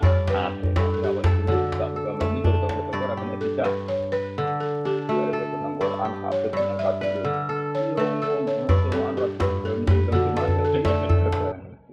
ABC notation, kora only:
X:1
M:12/8
L:1/8
Q:3/8=83
K:Glyd
V:1 name="Kora"
[Dd] G3 z A2 z A2 D2 | d G3 z B2 z D2 A2 | d G3 z B2 A3 A2 | d G3 z B2 A3 A2 |]
V:2 name="Kora" clef=bass
G,,2 z G,,2 z D,2 z A,2 z | G,,2 z G,,2 z D,2 z A,2 z | G,,2 z G,,2 z D,2 z A,2 z | G,,2 z G,,2 z D,2 z A,2 z |]